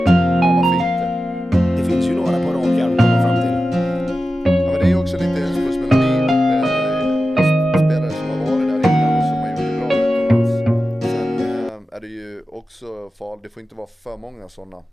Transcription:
<<
  \new Staff \with { instrumentName = "Clean electric guitar" } { \time 4/4 \key bes \minor \tempo 4 = 82 f''8 aes''16 bes''16 f''2. | f''2 des''2 | ees''8 f''8 ees''4 ees''4. r8 | ges''4. des''2~ des''8 | }
  \new Staff \with { instrumentName = "Steel-string acoustic guitar" } { \time 4/4 \key bes \minor <f, c f bes c' f'>4 <f bes c' f'>4 <f a c' f'>8 <f a c' f'>8 <f a c' f'>8 <f a c' f'>8 | <bes, f c' des' f'>8 <c' des' f'>8 <f c' des' f'>8 <des' f'>4. <f des' f'>8 <des' f'>8 | <c ees aes c' aes'>8 <aes c' aes'>8 <ees aes c' aes'>8 <aes c' aes'>4. <ees aes c' aes'>8 <aes c' aes'>8 | <ees bes des' ges'>8 <bes des' ges'>8 <ees bes des' ges'>8 <bes des' ges'>4. <ees bes des' ges'>8 <bes des' ges'>8 | }
  \new Staff \with { instrumentName = "Cello" } { \clef bass \time 4/4 \key bes \minor f,2 f,2 | bes,2 f,8 f,4. | c2 ees8 ees4. | ees2 bes,8 bes,4. | }
>>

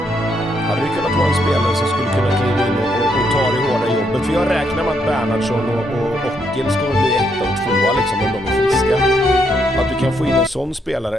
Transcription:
<<
  \new Staff \with { instrumentName = "Violin section" } { \time 4/4 \key d \major \tempo 4 = 117 e''8 fis''8 g''8 a''8 b''8 cis'''4. | e''8 fis''8 g''8 a''8 b''4 a''8 e''8 | d''2. r8 d''8 | \key g \major e''8 d''8 a''8 g''16 fis''16 g''8 b''8 a''8 g''8 |
g''8 a''8 g''8 fis''8 e''4 r8 e''8 | }
  \new Staff \with { instrumentName = "Viola section" } { \time 4/4 \key d \major << { cis'2 d'2~ | d'2. cis'4 | d'2.~ d'8 d'8 | \key g \major e'8 d'8 a'8 g'16 fis'16 g'8 b'8 a'8 g'8 |
g'8 a'8 g'8 fis'8 e'4 r8 e'8 | } \\ { e2 a2 | g2 fis4 a4~ | a2.~ a8 r8 | r1 |
r1 | } >> }
  \new Staff \with { instrumentName = "Violin section" } { \time 4/4 \key d \major << { a'1 | b'2 a'2~ | a'2.~ a'8 d'8 | \key g \major e'8 d'8 a'8 g'16 fis'16 g'8 b'8 a'8 g'8 |
g'8 a'8 g'8 fis'8 e'4 r8 e'8 | } \\ { a16 cis'16 e'16 cis'16 a16 cis'16 e'16 cis'16 a16 d'16 fis'16 d'16 a16 d'16 fis'16 d'16 | g16 b16 d'16 e'16 d'16 b16 g16 b16 a16 d'16 fis'16 d'16 a16 cis'16 e'16 cis'16 | a16 d'16 fis'16 d'16 a16 d'16 fis'16 d'16 a16 d'16 fis'16 d'16 a16 d'16 fis'16 d'16 | r1 |
r1 | } >> }
  \new Staff \with { instrumentName = "Cello section" } { \clef bass \time 4/4 \key d \major a,4 r4 fis,4 r4 | g,4 r4 a,4 a,4 | d4 fis,8 g,8 a,8 b,8 cis8 d8 | \key g \major g,8 g,8 g,8 g,8 g,8 g,8 g,8 g,8 |
c8 c8 c8 c8 c8 c8 c8 c8 | }
  \new Staff \with { instrumentName = "Double bass section" } { \clef bass \time 4/4 \key d \major a,,4 r4 fis,,4 r4 | g,,4 r4 a,,4 a,,4 | d,4 r4 a,,4 r4 | \key g \major g,,8 g,,8 g,,8 g,,8 g,,8 g,,8 g,,8 g,,8 |
c,8 c,8 c,8 c,8 c,8 c,8 c,8 c,8 | }
>>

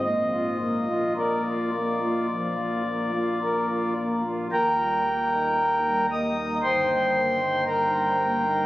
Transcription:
<<
  \new Staff \with { instrumentName = "Pipe organ" } { \time 4/4 \key ees \major \tempo 4 = 56 ees''4 d''2~ d''8 r8 | <bes' g'' bes''>4. <ees'' ees'''>8 <c'' g'' c'''>4 <bes' g'' bes''>4 | }
  \new Staff \with { instrumentName = "Pipe organ" } { \time 4/4 \key ees \major << { bes,16 f'16 bes16 f'16 bes'16 f'16 bes16 f'16 f16 f'16 bes16 f'16 bes'16 f'16 bes16 f'16 | ees,16 g16 bes16 ees'8 g16 bes16 ees'16 g,16 g16 bes16 ees'8 g16 bes16 ees'16 | } \\ { bes,,1 | ees,,2 g,,2 | } >> }
>>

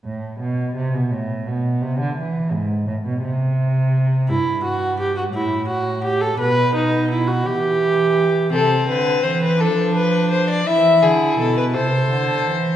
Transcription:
<<
  \new Staff \with { instrumentName = "Violin" } { \time 6/8 \key a \minor \tempo 4. = 56 r2. | r2. | r2. | r2. |
a'8 b'8 c''16 b'16 a'8 b'8 c''16 d''16 | e''8 gis'8 a'16 b'16 c''4. | }
  \new Staff \with { instrumentName = "Viola" } { \time 6/8 \key a \minor r2. | r2. | e'8 fis'8 g'16 fis'16 e'8 fis'8 g'16 a'16 | b'8 dis'8 e'16 fis'16 g'4. |
c'4. d'4. | e'4. a'4. | }
  \new Staff \with { instrumentName = "Cello" } { \clef bass \time 6/8 \key a \minor a,8 b,8 c16 b,16 a,8 b,8 c16 d16 | e8 gis,8 a,16 b,16 c4. | g,4. a,4. | b,4. e4. |
c8 d8 e8 f4. | e8 d8 b,8 c8 d8 e8 | }
>>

